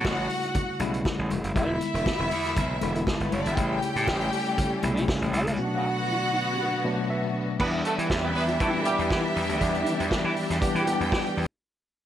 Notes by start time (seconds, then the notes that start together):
Already playing: C#3 G3 A3 E4 F#4 F#5
0.05 A1, kick, snare, high conga
0.30 open hi-hat, muted conga
0.43 closed hi-hat
0.55 kick, closed hi-hat, muted conga, low conga
0.80 B1 C#3 G3 A3 E4, closed hi-hat, muted conga
0.94 closed hi-hat
1.05 kick, snare, high conga
1.19 A1
1.30 E1, closed hi-hat, high conga
1.44 F#1, closed hi-hat
1.55 E1 D3 G#3 B3 E4 E5, kick, closed hi-hat
1.81 closed hi-hat, muted conga
1.94 E1, closed hi-hat
2.06 kick, snare, high conga
2.19 E1
2.31 E2, open hi-hat, muted conga
2.45 snare, closed hi-hat
2.56 B1, kick, closed hi-hat, muted conga, low conga
2.81 E1 D3 G#3 B3 E4, closed hi-hat, muted conga
2.95 closed hi-hat
3.07 G#3 G#4, kick, snare, high conga
3.16 A3 A4
3.20 G1 B3 B4, closed hi-hat
3.32 F#1 C#4 C#5, closed hi-hat, high conga
3.40 D4 D5
3.46 G#1 E4 E5, closed hi-hat
3.56 A1 C#3 G3 A3 C#4 E4 G4 G5, kick, closed hi-hat
3.82 closed hi-hat, muted conga
3.96 A2, closed hi-hat
4.07 A1, kick, snare, high conga
4.21 closed hi-hat
4.32 open hi-hat, muted conga
4.46 closed hi-hat
4.58 kick, closed hi-hat, muted conga, low conga
4.82 B1 C3 G3 A3 E4, closed hi-hat, muted conga
4.88 C#3
4.97 closed hi-hat
5.08 kick, snare, high conga
5.22 A1, closed hi-hat
5.33 B1, closed hi-hat, high conga
5.47 C#2, closed hi-hat
5.57 B2 D3 F#3 A3 B3 C#4 F#4 F#5
5.65 D4
6.84 B2 F#3 A3 D4 B4
7.10 E5
7.60 E2 E3 G3 B3 D4 E4 G4 B4 E5, kick, crash
7.85 A3 A4, closed hi-hat
7.98 E3, closed hi-hat
8.10 E2, kick, snare
8.23 B3 B4
8.35 E2 B3 B4, open hi-hat
8.49 closed hi-hat
8.60 E3 G3 A3 B3 D4 G4 A4, kick, closed hi-hat
8.85 E3 G3 B3 D4 G4, closed hi-hat
8.99 E2, closed hi-hat
9.11 E3, kick, snare
9.36 E2, open hi-hat
9.49 D2, closed hi-hat
9.61 E2 E3 G3 B3 D4 G4, kick, closed hi-hat
9.75 closed hi-hat
9.86 closed hi-hat
10.00 E2, closed hi-hat
10.11 muted slap bass stroke, kick, snare
10.24 E3
10.37 open hi-hat
10.50 E2, snare, closed hi-hat
10.61 E3 G3 B3 D4 G4 G5, muted slap bass stroke, kick, closed hi-hat
10.75 E3, closed hi-hat
10.87 E3 G3 B3 D4 G4, closed hi-hat
11.00 E2, closed hi-hat
11.12 E3, kick, snare
11.26 closed hi-hat
11.37 E2, open hi-hat